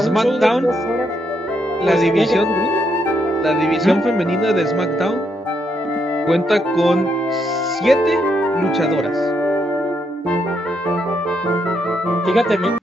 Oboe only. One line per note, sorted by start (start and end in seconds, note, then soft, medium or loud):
0.05 0.26 A4 soft
0.26 0.48 F4 soft
0.46 0.66 A4 soft
0.67 1.04 A4 soft
1.08 1.49 A4 soft
1.48 1.88 C5 soft
1.87 2.89 C#5 soft
3.06 3.44 A4 soft
3.46 3.84 A4 soft
3.85 4.24 A#4 soft
4.25 5.24 A4 soft
5.46 5.83 A4 soft
5.86 6.25 A4 soft
6.26 6.35 A4 soft
6.46 6.55 A#4 soft
6.65 7.03 C5 soft
7.04 7.81 C5 soft
7.83 8.25 C5 medium
8.23 8.45 G4 soft
8.43 8.64 F4 soft
8.63 9.02 E4 soft
9.03 10.03 F4 soft
10.26 10.35 C5 medium
10.45 10.57 A#4 soft
10.56 10.68 A4 soft
10.66 10.87 C5 medium
10.85 10.95 D5 medium
10.97 11.01 E5 medium
11.06 11.25 D5 medium
11.26 11.45 C5 medium
11.46 11.65 F5 medium
11.65 11.77 E5 medium
11.76 11.86 D5 medium
11.85 12.05 E5 medium
12.05 12.26 D5 medium
12.24 12.46 C5 medium
12.45 12.57 A#4 medium
12.55 12.65 A4 medium
12.64 12.78 D5 medium